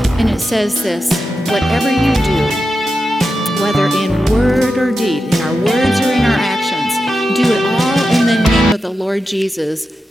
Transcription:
0.04 picked electric bass E1, clean electric guitar E2, kick, closed hi-hat
0.41 clean electric guitar B2, closed hi-hat
0.76 clean electric guitar E3, closed hi-hat
1.11 clean electric guitar G3, snare, closed hi-hat
1.46 clean electric guitar E3, lead electric guitar G4, closed hi-hat
1.62 picked electric bass E2
1.81 clean electric guitar B3, closed hi-hat
1.98 picked electric bass A1
2.15 picked electric bass D2, clean electric guitar D3, lead electric guitar A4, kick, closed hi-hat
2.51 clean electric guitar A3, lead electric guitar A4, closed hi-hat
2.86 clean electric guitar D3, closed hi-hat
3.20 clean electric guitar A3, lead electric guitar D5, snare, closed hi-hat
3.56 clean electric guitar D3, closed hi-hat
3.75 picked electric bass D3
3.91 clean electric guitar D4, closed hi-hat
4.10 picked electric bass A1
4.26 picked electric bass G1, clean electric guitar G3, kick, closed hi-hat
4.61 clean electric guitar B3, closed hi-hat
4.97 clean electric guitar G3, closed hi-hat
5.32 clean electric guitar B3, snare, closed hi-hat
5.67 clean electric guitar G3, lead electric guitar G4, closed hi-hat
5.85 picked electric bass G2
6.02 clean electric guitar D4, closed hi-hat
6.19 picked electric bass D2
6.38 clean electric guitar E2, lead electric guitar A4
6.73 clean electric guitar B2
7.07 clean electric guitar E3, lead electric guitar G4 G5
7.43 clean electric guitar G3, lead electric guitar G4, snare
7.77 clean electric guitar E3, snare
7.96 snare
8.11 clean electric guitar E4, snare
8.46 distorted electric guitar E2 B2 E3 G3, picked electric bass E2, lead electric guitar E4 E5, kick, ride
8.50 distorted electric guitar B3 E4

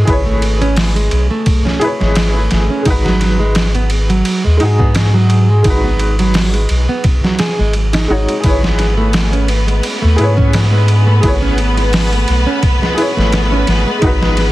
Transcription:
Already playing: nylon-string guitar G#3, felt piano E4 G#4 B4 C#5
0.05 sub bass G#1, felt piano E4 G#4, kick, ride
0.10 felt piano B4 C#5
0.26 nylon-string guitar A3
0.42 ride
0.62 nylon-string guitar C#4, ride
0.76 snare, open hi-hat
0.96 nylon-string guitar G#3, ride
1.11 sub bass B1, ride
1.31 nylon-string guitar A3
1.46 kick, ride
1.65 nylon-string guitar C#4, snare
1.79 felt piano E4 G#4, ride
1.84 felt piano B4 C#5
2.00 sub bass G#1, nylon-string guitar G#3, snare
2.15 snare, ride
2.35 nylon-string guitar A3
2.51 sub bass G#1, snare, ride
2.70 nylon-string guitar C#4
2.82 sub bass G#1, felt piano G#3 D#4, kick, ride
2.88 felt piano F#4 B4
3.05 nylon-string guitar F#3, snare
3.21 snare, ride
3.40 nylon-string guitar G#3
3.55 snare, ride
3.75 nylon-string guitar B3, ride
3.90 ride
4.09 nylon-string guitar F#3, ride
4.25 ride
4.44 sub bass D#2, nylon-string guitar G#3
4.57 felt piano G#3 D#4, ride
4.62 sub bass G#2, felt piano F#4 G#4
4.79 nylon-string guitar B3, kick
4.95 snare, ride
5.14 nylon-string guitar F#3
5.30 ride
5.50 nylon-string guitar G#3
5.63 sub bass G#1, felt piano G#3 D#4, kick, ride
5.67 felt piano F#4 B4
5.84 nylon-string guitar B3
5.99 ride
6.19 nylon-string guitar F#3, ride
6.34 snare, open hi-hat
6.54 nylon-string guitar G#3, ride
6.69 sub bass B1, ride
6.89 nylon-string guitar B3
7.04 kick, ride
7.24 nylon-string guitar F#3, snare
7.39 nylon-string guitar G#4, snare, ride
7.59 sub bass G#1, nylon-string guitar G#3
7.73 ride
7.93 nylon-string guitar D#4, snare, ride
8.08 sub bass G#1, felt piano G#3 D#4 F#4 C#5
8.29 nylon-string guitar G#3, ride
8.40 sub bass G#1, felt piano E4 G#4, kick, ride
8.45 violin section B3 B4, felt piano B4 C#5
8.63 nylon-string guitar G#3, snare
8.79 snare, ride
8.97 nylon-string guitar A3
9.13 snare, ride
9.32 nylon-string guitar C#4, ride
9.48 ride
9.67 nylon-string guitar G#3, ride
9.83 ride
10.02 sub bass D#2, nylon-string guitar A3
10.16 sub bass G#2, felt piano E4 G#4, ride
10.21 felt piano B4 C#5
10.37 nylon-string guitar C#4, kick
10.53 snare, ride
10.71 nylon-string guitar G#3
10.88 ride
11.07 nylon-string guitar A3
11.21 sub bass G#1, felt piano E4 G#4, kick, ride
11.25 felt piano B4 C#5
11.42 nylon-string guitar C#4
11.58 ride
11.77 nylon-string guitar G#3, ride
11.93 snare, open hi-hat
12.12 nylon-string guitar A3, ride
12.28 sub bass B1, ride
12.46 nylon-string guitar C#4
12.63 kick, ride
12.82 nylon-string guitar G#3, snare
12.94 felt piano E4 G#4, ride
12.99 felt piano B4 C#5
13.17 sub bass G#1, nylon-string guitar A3, snare
13.32 snare, ride
13.52 nylon-string guitar C#4
13.67 sub bass G#1, snare, ride
13.87 nylon-string guitar G#3
13.99 felt piano G#3 D#4, kick, ride
14.03 sub bass G#1, felt piano F#4 B4
14.21 nylon-string guitar G#3, snare
14.37 snare, ride

